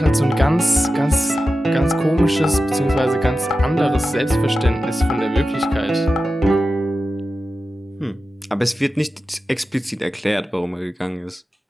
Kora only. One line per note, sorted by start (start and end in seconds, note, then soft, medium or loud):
0.00 0.10 G2 medium
0.00 0.10 D3 medium
0.00 0.86 B3 medium
0.00 0.29 G4 medium
0.00 1.11 B4 medium
0.00 0.85 C#5 medium
0.06 2.23 A2 medium
0.23 0.76 F#5 medium
0.41 0.94 A4 medium
0.59 1.12 C#4 medium
0.76 1.73 F#5 medium
0.94 2.26 A4 medium
1.12 1.89 C#4 medium
1.30 2.33 E5 medium
1.47 2.00 C#5 medium
1.65 2.23 E3 medium
1.83 2.93 D5 medium
2.00 3.15 C#5 medium
2.18 4.35 G2 medium
2.36 2.89 E5 medium
2.54 3.06 G4 medium
2.71 3.24 B3 medium
2.89 3.93 E5 medium
3.07 4.54 G4 medium
3.25 5.11 B3 medium
3.42 4.01 D5 medium
3.60 4.13 B4 medium
3.77 4.35 D3 medium
3.95 5.09 C#5 medium
4.13 5.36 B4 medium
4.30 6.47 A2 medium
4.48 5.00 F#5 medium
4.65 5.18 A4 medium
4.83 5.35 C#4 medium
5.01 5.97 F#5 medium
5.18 6.50 A4 medium
5.36 6.13 C#4 medium
5.54 6.57 E5 medium
5.72 6.24 C#5 medium
5.89 6.47 E3 medium
6.07 7.18 D5 medium
6.25 7.39 C#5 medium
6.42 10.14 G2 medium
6.46 10.18 G3 medium
6.46 10.22 G4 medium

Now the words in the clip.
halt so ein ganz, ganz, ganz komisches, beziehungsweise ganz anderes Selbstverständnis von der Wirklichkeit. Hm. Aber es wird nicht explizit erklärt, warum er gegangen ist,